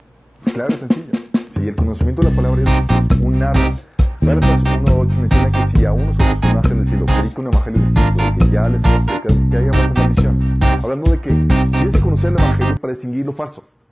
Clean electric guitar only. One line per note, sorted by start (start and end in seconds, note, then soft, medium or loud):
2.66 2.77 C4 medium
2.66 2.77 D#4 medium
2.66 2.77 G4 medium
2.89 2.97 C4 medium
2.89 2.97 D#4 medium
2.89 2.97 G4 medium
3.54 3.65 C4 medium
3.54 3.66 D#4 medium
3.54 3.66 G4 loud
4.42 4.53 C4 medium
4.42 4.53 D#4 medium
4.42 4.54 G4 medium
4.66 4.74 C4 soft
4.66 4.74 D#4 medium
4.66 4.73 G4 medium
5.31 5.42 C4 medium
5.31 5.42 D#4 medium
5.31 5.42 G4 medium
5.54 5.62 C4 medium
5.54 5.62 D#4 soft
5.54 5.62 G4 medium
6.20 6.30 C4 medium
6.20 6.30 D#4 medium
6.20 6.31 G#4 loud
6.42 6.51 C4 medium
6.42 6.51 D#4 medium
6.42 6.50 G#4 medium
7.08 7.18 C4 medium
7.08 7.19 D#4 loud
7.08 7.19 G#4 medium
7.96 8.07 D4 medium
7.96 8.07 F4 medium
7.96 8.08 A#4 medium
8.19 8.27 D4 soft
8.19 8.27 F4 medium
8.19 8.27 A#4 medium
8.84 8.95 D4 medium
8.84 8.95 F4 medium
8.84 8.96 A#4 medium
9.08 9.16 D4 soft
9.08 9.16 F4 medium
9.08 9.15 A#4 medium
9.73 9.84 C4 medium
9.73 9.84 D#4 medium
9.73 9.84 G4 medium
9.96 10.04 C4 soft
9.96 10.04 D#4 medium
9.96 10.04 G4 medium
10.61 10.72 C4 loud
10.61 10.72 D#4 medium
10.61 10.73 G4 loud
11.50 11.61 C4 medium
11.50 11.61 D#4 medium
11.50 11.61 G4 medium
11.73 11.81 C4 medium
11.73 11.81 D#4 medium
11.73 11.81 G4 medium
12.38 12.49 C4 medium
12.38 12.49 D#4 medium
12.38 12.49 G4 medium
12.61 12.70 C4 medium
12.61 12.69 D#4 soft
12.61 12.69 G4 medium